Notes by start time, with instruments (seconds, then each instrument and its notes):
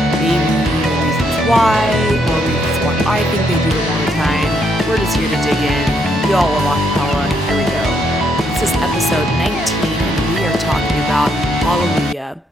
Already playing: distorted electric guitar D3 F#3 A3 D4, overdriven electric guitar F#5
0.11 picked electric bass D2, distorted electric guitar D3 F#3 A3 D4, snare, crash
0.29 picked electric bass D2, distorted electric guitar D3 F#3 A3 D4, crash
0.47 picked electric bass D2, distorted electric guitar D3 F#3 A3 D4, crash
0.65 picked electric bass E1, distorted electric guitar E2 B2 E3 G#3 B3 E4, kick, crash
0.83 picked electric bass E1, distorted electric guitar E2 B2 E3 G#3 B3 E4, overdriven electric guitar B4, crash
1.01 distorted electric guitar E2 B2 E3 G#3 B3 E4, crash
1.19 picked electric bass E1, distorted electric guitar E2 B2 E3 G#3 B3 E4, overdriven electric guitar E5, kick, crash
1.37 picked electric bass E1, distorted electric guitar E2 B2 E3 G#3 B3 E4, overdriven electric guitar D5, crash
1.55 picked electric bass E1, distorted electric guitar E2 B2 E3 G#3 B3 E4, overdriven electric guitar C#5, snare, crash
1.73 picked electric bass A1, distorted electric guitar E2 B2 E3 G#3 B3 E4, crash
1.91 picked electric bass E1, distorted electric guitar E2 B2 E3 G#3 B3 E4, overdriven electric guitar B4, crash
2.09 picked electric bass E1, distorted electric guitar E2 B2 E3 G#3 B3 E4, overdriven electric guitar B4, kick, crash
2.27 picked electric bass E1, distorted electric guitar E2 B2 E3 G#3 B3 E4, kick, crash
2.45 picked electric bass E1, distorted electric guitar E2 B2 E3 G#3 B3 E4, crash
2.62 picked electric bass E1, distorted electric guitar E2 B2 E3 G#3 B3 E4, crash
2.80 picked electric bass E1, distorted electric guitar E2 B2 E3 G#3 B3 E4, crash
2.98 picked electric bass E1, distorted electric guitar E2 B2 E3 G#3 B3 E4, snare, crash
3.16 picked electric bass E1, distorted electric guitar E2 B2 E3 G#3 B3 E4, crash
3.35 picked electric bass E1, distorted electric guitar E2 B2 E3 G#3 B3 E4, crash
3.52 picked electric bass E1, distorted electric guitar E2 B2 E3 G#3 B3 E4, crash
3.70 picked electric bass A1, distorted electric guitar A2 E3 A3 C#4 E4, kick, crash
3.89 picked electric bass A1, distorted electric guitar A2 E3 A3
4.06 picked electric bass A1, distorted electric guitar A2 E3 A3, overdriven electric guitar G4, snare, open hi-hat
4.24 picked electric bass F#2, distorted electric guitar A2 E3 A3, overdriven electric guitar C5, kick
4.42 picked electric bass A1, distorted electric guitar A2 E3 A3, overdriven electric guitar E5, kick, open hi-hat
4.60 picked electric bass A1, distorted electric guitar A2 E3 A3, overdriven electric guitar G5
4.79 picked electric bass A1, distorted electric guitar A2 E3 A3, overdriven electric guitar A5, snare, open hi-hat
4.96 picked electric bass A1, distorted electric guitar A2 E3 A3 C#4 E4, overdriven electric guitar A5, kick
5.15 picked electric bass D2, distorted electric guitar D3 F#3 A3 D4, kick, open hi-hat
5.33 picked electric bass D2, distorted electric guitar D3 A3 D4, overdriven electric guitar F#5
5.50 picked electric bass B1, distorted electric guitar D3 A3 D4, snare, open hi-hat
5.69 picked electric bass D2, distorted electric guitar D3 A3 D4, overdriven electric guitar A5, kick
5.86 picked electric bass D2, distorted electric guitar D3 A3 D4, overdriven electric guitar F#5, kick, open hi-hat
6.04 picked electric bass F#2, distorted electric guitar D3 A3 D4, overdriven electric guitar A5
6.22 picked electric bass D2, distorted electric guitar D3 A3 D4, overdriven electric guitar B5, snare, open hi-hat
6.40 picked electric bass G1, distorted electric guitar G2 D3 G3 B3 D4, overdriven electric guitar B5, kick
6.58 picked electric bass G1, distorted electric guitar G2 D3 G3, open hi-hat
6.76 picked electric bass G1, distorted electric guitar G2 D3 G3
6.93 picked electric bass G1, distorted electric guitar G2 D3 G3, snare, open hi-hat
7.12 picked electric bass E2, distorted electric guitar G2 D3 G3, kick
7.30 picked electric bass G1, distorted electric guitar G2 D3 G3, kick, open hi-hat
7.48 picked electric bass G1, distorted electric guitar G2 D3 G3, overdriven electric guitar E5
7.66 picked electric bass G1, distorted electric guitar G2 D3 G3 B3 D4, snare, open hi-hat
7.83 picked electric bass E1, distorted electric guitar E2 B2 E3 G#3 B3 E4, overdriven electric guitar F#5, kick, crash
8.02 picked electric bass E1, distorted electric guitar E2 B2 E3
8.20 picked electric bass E1, distorted electric guitar E2 B2 E3, overdriven electric guitar B5
8.38 picked electric bass D2, distorted electric guitar E2 B2 E3, overdriven electric guitar F#5, snare, open hi-hat
8.56 picked electric bass E1, distorted electric guitar E2 B2 E3, kick
8.73 picked electric bass E1, distorted electric guitar E2 B2 E3, overdriven electric guitar B5, kick, open hi-hat
8.92 picked electric bass A1, distorted electric guitar E2 B2 E3, overdriven electric guitar G#5
9.09 picked electric bass E1, distorted electric guitar E2 B2 E3 G#3 B3 E4, snare
9.27 picked electric bass E1, distorted electric guitar E2 B2 E3, floor tom
9.45 picked electric bass A1, distorted electric guitar A2 E3 A3 C#4 E4, kick, open hi-hat, crash
9.63 picked electric bass A1, distorted electric guitar A2 E3 A3
9.81 picked electric bass A1, distorted electric guitar A2 E3 A3, snare, open hi-hat
9.99 picked electric bass F#2, distorted electric guitar A2 E3 A3, kick
10.17 picked electric bass A1, distorted electric guitar A2 E3 A3, kick, open hi-hat
10.35 picked electric bass A1, distorted electric guitar A2 E3 A3, overdriven electric guitar E5
10.53 picked electric bass A1, distorted electric guitar A2 E3 A3, snare, open hi-hat
10.71 picked electric bass C#2, distorted electric guitar A2 E3 A3 C#4 E4, overdriven electric guitar F#5, kick
10.88 picked electric bass D2, distorted electric guitar D3 F#3 A3 D4, kick, open hi-hat
11.07 picked electric bass D2, distorted electric guitar D3 A3 D4, overdriven electric guitar B5
11.25 picked electric bass B1, distorted electric guitar D3 A3 D4, overdriven electric guitar F#5, snare, open hi-hat
11.43 picked electric bass D2, distorted electric guitar D3 A3 D4, kick
11.61 picked electric bass D2, distorted electric guitar D3 A3 D4, overdriven electric guitar B5, kick, open hi-hat
11.79 picked electric bass F#2, distorted electric guitar D3 A3 D4, overdriven electric guitar F#5
11.97 picked electric bass D2, distorted electric guitar D3 A3 D4, snare, open hi-hat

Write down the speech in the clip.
maybe the reasons why or reasons why I think they do them all the time. We're just here to dig in. We all love acapella. Here we go. This is episode 19, and we are talking about Hallelujah.